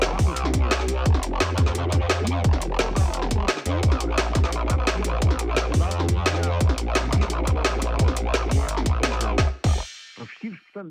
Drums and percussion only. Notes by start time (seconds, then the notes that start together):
0.02 snare, closed hi-hat
0.19 kick, open hi-hat
0.36 closed hi-hat
0.45 snare
0.54 kick, closed hi-hat
0.71 snare, closed hi-hat
0.80 snare
0.88 closed hi-hat
1.06 kick, closed hi-hat
1.14 snare
1.23 closed hi-hat
1.40 snare, closed hi-hat
1.58 kick, snare, closed hi-hat
1.66 snare
1.75 closed hi-hat
1.92 kick, closed hi-hat
2.10 snare, closed hi-hat
2.27 closed hi-hat
2.44 kick, closed hi-hat
2.53 snare
2.62 closed hi-hat
2.79 snare, closed hi-hat
2.96 kick, open hi-hat
3.14 closed hi-hat
3.22 snare
3.31 kick, closed hi-hat
3.48 snare, closed hi-hat
3.57 snare
3.66 closed hi-hat
3.83 kick, closed hi-hat
3.92 snare
4.00 closed hi-hat
4.18 snare, closed hi-hat
4.35 kick, snare, closed hi-hat
4.44 snare
4.52 closed hi-hat
4.70 kick, closed hi-hat
4.87 snare, closed hi-hat
5.04 closed hi-hat
5.22 kick, closed hi-hat
5.30 snare
5.39 closed hi-hat
5.56 snare, closed hi-hat
5.74 kick, open hi-hat
5.91 closed hi-hat
6.00 snare
6.09 kick, closed hi-hat
6.26 snare, closed hi-hat
6.35 snare
6.43 closed hi-hat
6.61 kick, closed hi-hat
6.69 snare
6.78 closed hi-hat
6.95 snare, closed hi-hat
7.13 kick, snare, closed hi-hat
7.21 snare
7.30 closed hi-hat
7.47 kick, closed hi-hat
7.65 snare, closed hi-hat
7.82 closed hi-hat
7.99 kick, closed hi-hat
8.08 snare
8.17 closed hi-hat
8.34 snare, closed hi-hat
8.51 kick, open hi-hat
8.69 closed hi-hat
8.77 snare
8.86 kick, closed hi-hat
9.03 snare, closed hi-hat
9.12 snare
9.21 closed hi-hat
9.38 kick, snare
9.64 kick, crash